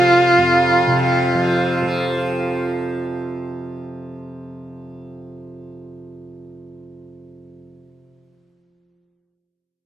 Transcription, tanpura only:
0.00 0.38 F2 medium
0.00 0.87 C3 medium
0.00 1.35 F3 medium
0.38 7.53 F2 medium
0.87 8.02 C3 medium
1.35 1.82 F3 medium
1.82 8.83 F3 medium

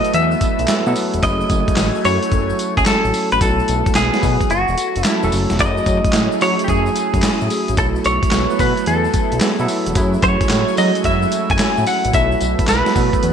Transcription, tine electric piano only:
0.00 0.68 F#3 medium
0.00 0.69 A3 medium
0.00 0.69 B3 medium
0.00 0.69 E4 medium
0.00 0.70 A4 loud
0.68 0.80 F#3 medium
0.68 0.80 A3 medium
0.68 0.80 B3 medium
0.68 0.81 E4 medium
0.68 0.81 A4 loud
0.86 1.13 F#3 loud
0.86 1.13 A3 medium
0.86 1.13 B3 medium
0.86 1.13 E4 medium
0.86 1.14 A4 loud
1.23 1.77 F#3 medium
1.23 1.77 A3 medium
1.23 1.77 C#4 medium
1.23 1.77 E4 medium
1.23 1.32 F#4 medium
1.31 1.81 G#4 medium
2.05 2.59 F#3 medium
2.05 2.59 A3 medium
2.05 2.59 C#4 medium
2.05 2.59 E4 medium
2.05 2.59 F#4 medium
2.87 3.25 F#3 medium
2.87 3.25 A3 medium
2.87 3.25 C#4 medium
2.87 3.25 E4 medium
2.87 3.26 G#5 medium
3.41 3.89 F#3 medium
3.41 3.89 A3 medium
3.41 3.89 B3 medium
3.41 3.89 E4 medium
3.41 3.89 A4 medium
4.14 4.50 F#3 medium
4.14 4.50 A3 medium
4.14 4.51 B3 medium
4.14 4.51 E4 medium
4.14 4.51 B4 medium
5.05 5.17 F#3 medium
5.05 5.17 A3 medium
5.05 5.17 C#4 medium
5.05 5.17 E4 medium
5.05 5.17 A4 medium
5.23 5.49 F#3 loud
5.23 5.50 A3 medium
5.23 5.50 C#4 medium
5.23 5.50 E4 medium
5.23 5.50 A4 loud
5.60 6.13 F#3 medium
5.60 6.13 A3 medium
5.60 6.14 C#4 medium
5.60 6.14 E4 medium
5.60 6.14 G#4 loud
6.41 6.95 F#3 medium
6.41 6.95 A3 medium
6.41 6.95 C#4 medium
6.41 6.95 E4 medium
6.41 6.96 G#4 loud
7.23 7.61 F#3 medium
7.23 7.61 A3 medium
7.23 7.62 C#4 medium
7.23 7.62 E4 medium
7.23 7.62 G#4 loud
7.78 8.25 F#3 medium
7.78 8.25 A3 medium
7.78 8.25 B3 medium
7.78 8.26 E4 medium
7.78 8.26 A4 loud
8.50 9.10 F#3 medium
8.50 9.10 A3 medium
8.50 9.10 B3 medium
8.50 9.10 E4 medium
8.50 9.10 B4 medium
9.41 9.53 F#3 medium
9.41 9.53 A3 medium
9.41 9.53 B3 medium
9.41 9.53 E4 medium
9.41 9.54 A4 loud
9.60 9.86 F#3 loud
9.60 9.86 A3 medium
9.60 9.86 B3 medium
9.60 9.86 E4 medium
9.60 9.86 A4 loud
9.96 10.50 F#3 medium
9.96 10.50 A3 medium
9.96 10.50 C#4 medium
9.96 10.50 E4 loud
9.96 10.50 G#4 loud
10.78 11.31 F#3 medium
10.78 10.86 G#3 medium
10.78 11.32 C#4 medium
10.78 11.32 E4 medium
10.78 11.32 G#4 medium
10.85 11.35 A3 medium
11.59 11.98 F#3 medium
11.59 11.98 A3 medium
11.59 11.98 C#4 medium
11.59 11.98 E4 medium
11.59 11.98 A4 medium
12.14 12.62 F#3 medium
12.14 12.62 A3 medium
12.14 12.62 B3 medium
12.14 12.62 E4 medium
12.14 12.62 A4 loud
12.86 13.32 F#3 medium
12.86 13.32 A3 medium
12.86 13.32 B3 medium
12.86 13.32 E4 medium
12.86 13.32 A4 medium

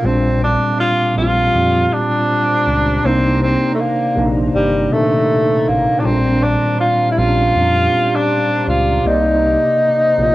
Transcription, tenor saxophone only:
0.05 0.42 C4 medium
0.44 0.78 D4 loud
0.80 1.14 F4 loud
1.18 1.95 F4 loud
1.93 3.07 D4 loud
3.05 3.42 C4 loud
3.43 3.72 C4 medium
3.74 3.82 A3 medium
3.80 4.30 A#3 loud
4.55 4.94 G3 loud
4.93 5.69 A3 loud
5.68 6.01 A#3 medium
5.99 6.07 D4 medium
6.05 6.44 C4 medium
6.43 6.80 D4 loud
6.80 7.09 F4 loud
7.12 7.19 E4 medium
7.18 8.17 F4 loud
8.15 8.67 D4 loud
8.69 9.08 F4 medium
9.06 10.35 D#4 loud

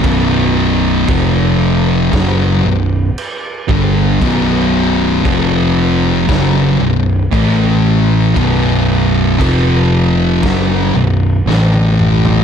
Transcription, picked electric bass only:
0.04 1.04 B0 medium
1.09 2.09 F1 medium
2.13 2.61 F#1 medium
2.65 3.13 B0 medium
3.69 4.17 G1 loud
4.21 5.21 B0 medium
5.25 6.25 F1 medium
6.29 6.77 F#1 medium
6.80 7.28 B0 medium
7.33 8.32 A1 medium
8.36 9.36 B0 medium
9.40 10.39 F1 medium
10.43 10.91 F#1 medium
10.94 11.43 B0 medium
11.46 12.44 A1 loud

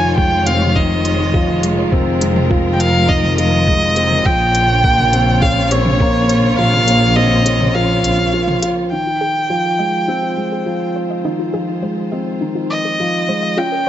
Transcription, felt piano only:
0.00 0.16 F3 medium
0.17 0.45 G#3 medium
0.47 0.63 C4 medium
0.76 1.04 D#3 medium
1.34 1.62 F3 medium
1.63 1.91 G#3 medium
1.92 2.20 C4 medium
2.21 2.49 G#3 medium
2.50 2.78 F3 medium
3.09 3.26 D#3 medium
3.38 3.66 F3 medium
3.67 3.95 G#3 medium
3.96 4.13 C4 medium
4.26 4.53 F3 medium
4.84 5.12 A#3 medium
5.13 5.41 C4 medium
5.42 5.70 C#4 medium
5.71 5.99 C4 medium
6.01 6.28 A#3 loud
6.58 6.75 F3 medium
6.87 7.15 A#3 medium
7.17 7.44 C4 medium
7.46 7.63 C#4 medium
7.75 8.03 F3 medium
8.33 8.61 F3 medium
8.62 8.90 F4 medium
8.91 9.19 D#3 medium
9.50 9.77 F3 medium
9.79 10.07 G#3 medium
10.08 10.36 C4 medium
10.37 10.65 G#3 medium
10.66 10.94 F3 medium
11.24 11.41 D#3 medium
11.53 11.81 F3 medium
11.82 12.10 G#3 medium
12.12 12.29 C4 medium
12.41 12.69 D#3 medium
13.00 13.27 F3 medium
13.29 13.56 G#3 medium
13.57 13.85 C#4 medium

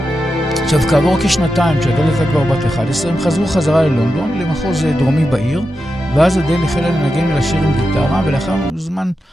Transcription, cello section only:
0.03 0.90 A4 medium
0.92 1.38 G4 medium
1.38 1.85 F4 medium
1.86 2.36 E4 soft
2.37 2.86 F4 soft
2.87 5.25 D4 soft
5.76 6.63 E4 soft
6.67 7.13 F4 medium
7.13 7.81 E4 medium
7.82 8.03 D4 medium
8.02 8.47 C4 medium
8.47 8.70 D4 medium

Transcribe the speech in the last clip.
עכשיו, כעבור כשנתיים, כשאדל הייתה כבר בת 11, הם חזרו חזרה ללונדון, למחוז אה, דרומי בעיר, ואז אדל החלה לנגן ולשיר עם גיטרה, ולאחר זמן